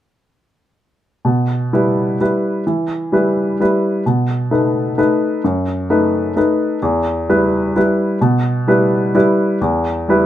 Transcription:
upright piano
1.25 B2
1.73 G3 E4 B4
2.20 G3 E4 B4
2.67 E3
3.12 G3 E4 B4
3.60 G3 E4 B4
4.06 B2
4.51 A3 D#4 B4
4.98 A3 D#4 B4
5.44 F#2
5.90 A3 D#4 B4
6.36 A3 D#4 B4
6.82 E2
7.29 G3 E4 B4
7.76 G3 E4 B4
8.21 B2
8.68 G3 E4 B4
9.15 G3 E4 B4
9.61 E2
10.09 G3 E4 B4

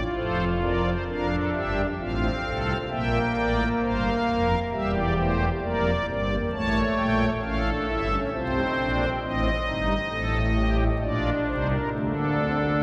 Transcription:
pipe organ
Already playing: F4
0.15 F1 F2 A4 C5
0.61 A#4 D5
0.84 C5
1.06 F1 F2 D4 A#4 F5
1.29 A4
1.53 G1 G2 G4 E5
1.98 A1 A2 C4 F4 F5
2.45 C2 C3 A4
2.90 A#1 A#2 A#3 E5 G5
3.35 A1 A2 D5
3.80 G1 G2 C5 F5
4.26 F1 F2 A#4
4.71 E1 E2 G3 G4 E5
4.94 D5
5.17 A3 C5
5.62 F1 F2 A#3 A#4 D5
6.08 G1 G2 C4 D5
6.30 A#3
6.52 A1 A2 A3 C#5 A5
6.96 A#1 A#2 G5
7.41 A1 A2 C#4 A4 F5
7.65 D4
7.87 G1 G2 E4 E5
8.09 C#4
8.32 C2 C3 C4 F4 C5
8.54 D#4
8.77 A#1 A#2 D4
9.21 A1 A2 C4 D#5
9.65 G1 G2 D#4
10.10 A1 A2 A4
10.55 G4
11.01 A#1 A#2 D4 F4 D5
11.47 C2 C3 D#4 C5
11.69 A#4
11.92 D2 D3 A3 D4 A4
11.99 G4
12.06 A4
12.14 A#3
12.37 C4
12.61 A#3

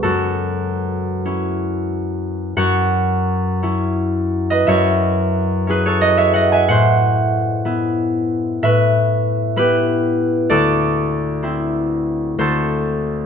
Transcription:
harp
Already playing: C#5
0.03 F#2 F#4 A4
1.25 C#4 E4
2.57 F#2 C#5 F#5
3.63 C#4 E4
4.50 B4 D#5
4.67 F#2 C#5 E5
5.67 C#4 E4 G#4 B4
5.86 A4 C#5
6.01 B4 D#5
6.17 C#5 E5
6.34 D#5 F#5
6.52 E5 G#5
6.69 A2 C5 F#5
7.65 B3 E4
8.63 A2 B4 E5
9.56 B3 E4 G4 B4
10.50 D2 A4 D5
11.43 C4 E4
12.38 D2 A4 C5

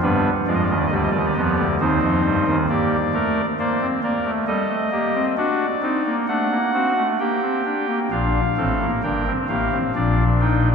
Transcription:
pipe organ
0.02 G2 G3 B3 D4 B4
0.47 F2 F3 G#3 F4 D5
0.55 D#5
0.62 D5
0.69 D#2 D#3 D#5
0.78 D5
0.86 D#5
0.91 D2 D3 G3 G4 D5
1.03 D#5
1.11 D#2 D#3 D5
1.18 D#5
1.26 D5
1.33 F2 F3 B3 D#5
1.42 D5
1.59 D2 D3
1.80 D#2 D#3 C4 D#4 C5
2.02 F2 F3
2.25 G2 G3
2.47 D#2 D#3
2.69 A#3 G4 D5
3.13 A3 A#4
3.59 A#3 C5 D5
3.81 C4
4.03 A#3 A#4 D5
4.25 A3
4.47 G3 A4 D#5
4.69 A3
4.91 A#3 G4
5.15 C4
5.37 D4 F#4 D5
5.82 C4 D#4
6.06 A#3
6.28 A3 D4 F#5
6.51 A#3
6.73 C4 F#4
6.96 A3
7.19 A#3 G4 G5
7.42 C4
7.65 D4
7.87 A#3
8.11 A#1 A#2 D4 F4 F5
8.57 A1 A2 C4 A4
8.80 A#3
9.03 G1 G2 D4 A#4 G5
9.27 C4
9.49 A1 A2 A#3 G4 F5
9.72 C4
9.95 A#1 A#2 D4 F4 D5
10.41 D#4 G5

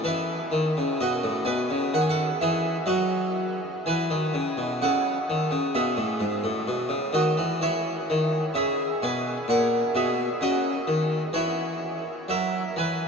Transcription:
harpsichord
0.04 E3 E4 B4
0.52 D#3
0.77 C#3
1.01 B2 F#4 D#5
1.24 A2
1.45 B2 B4 G#5
1.70 C#3
1.94 D#3 F#5
2.01 G#5
2.09 A4 F#5
2.41 E3 G#4 E5
2.86 F#3 F#4 D#5
3.86 E3 B4 G#5
4.10 D#3
4.34 C#3
4.57 B2
4.82 C#3 A4 F#5
5.30 D#3
5.51 C#3
5.75 B2 G#4 E5
5.97 A2
6.20 G#2
6.44 A2
6.68 B2
6.89 C#3
7.13 D#3 F#4 D#5
7.38 E3
7.61 E3 E4 C#5
8.10 D#3
8.54 C#3 G#4 E5
9.03 B2 B4 G#5
9.48 A#2 A#4 F#5
9.95 B2 G#4 E5
10.41 C#3 F#4 D#5
10.87 D#3
11.33 E3 E4 C#5
12.28 F#3 A#4 E5
12.76 E3 B4 G#5

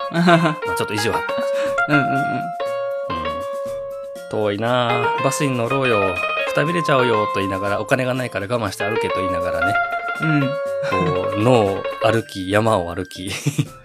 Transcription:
mandolin
0.30 C5
0.62 A#4
0.98 G#4
1.13 A#4
1.28 C#5
1.78 F5
1.93 F5
2.60 C#5
3.10 C5
3.25 C#5
4.90 G#4
5.04 A#4
5.18 C5
5.70 D#5
5.85 D#5
5.93 D#5
6.02 D#5
6.08 D#5
6.16 D#5
6.23 D#5
6.29 D#5
6.37 C#5 D#5
6.47 C5
6.99 A#4
7.13 C5
8.80 G#4
8.95 A#4
9.09 C#5
9.62 F5
9.75 F5
9.85 F5
9.92 F5
9.99 F5
10.08 F5
10.15 F5
10.22 F5
10.29 F5
10.41 C#5
10.92 C5
11.06 C#5
11.15 C#5
11.24 C#5
11.32 C#5
11.40 C#5
11.47 C#5
11.54 C#5
11.61 C#5
11.68 C#5
11.76 C#5
11.85 C#5
11.92 C#5
12.01 C#5
12.11 C#5

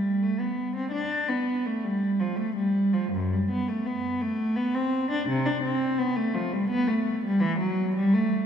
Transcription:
cello
Already playing: G3
0.22 A3
0.40 B3
0.76 C4
0.91 D4
1.29 B3
1.66 A3
1.83 G3
2.20 F3
2.36 A3
2.56 G3
2.93 F3
3.12 F#2
3.33 G3
3.51 B3
3.68 A3
3.86 B3
4.21 A3
4.56 B3
4.74 C4
5.11 D4
5.29 C3
5.46 D4
5.63 C4
5.98 B3
6.16 A3
6.34 F3
6.53 G3
6.70 B3
6.87 A3
7.25 G3
7.40 E3
7.59 F#3
7.95 G3
8.13 A3

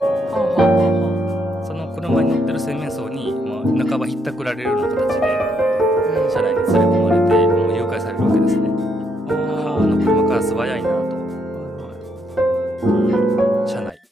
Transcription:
upright piano
Already playing: C#2 G#2 C3 D#3 F3 G3 C5 C#5 D#5 F5 G5 G#5 A#5
0.35 C5
0.57 G2 F3 A#3 C#4 A#4 C#5 G5
2.08 C3 A#3 C#4
2.13 E4
2.87 A#4
3.25 G4
3.64 C3 A#3 D4 D#4
4.65 G#4
4.83 A#4
4.96 C5
5.09 D5
5.22 D#5
5.40 D5
5.59 C5
5.80 A4
5.97 A#4
6.15 C5
6.35 B4
6.56 A#4
6.68 G2 F3 A#3
6.73 C#4 A4
6.93 C#4
7.10 F4
7.31 A4
7.50 A#4
8.19 C3 G#3
8.24 A#3 D#4
8.30 E4
9.29 A#4
9.75 F2 C3 G#3
9.80 D#4
10.07 A4
10.33 A#4
10.84 C5
12.37 C5
12.82 A#2 F#3 G#3 A#3
12.87 D4
13.13 B4
13.38 C#5

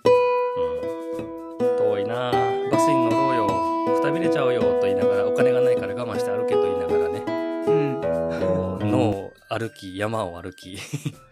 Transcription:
steel-string acoustic guitar
0.05 E2 B4
0.83 E4
1.19 E2
1.60 B3
2.33 E2 G4
2.73 E4
3.11 E4
3.48 E2 E4
3.87 B3
4.24 B3
4.61 E2 B3
5.01 B3
5.40 B3
5.77 E2
6.15 B3
6.52 G#4
6.89 E2 G#4
7.27 E4
7.67 G#4
8.02 E2
8.41 F#2
8.80 G#2

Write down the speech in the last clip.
うん。うん。遠いなぁバスに乗ろうよ。くたびれちゃうよと言いながら、お金がないから我慢して歩けと言いながらね、うん。こう、 野を歩き、山を歩き、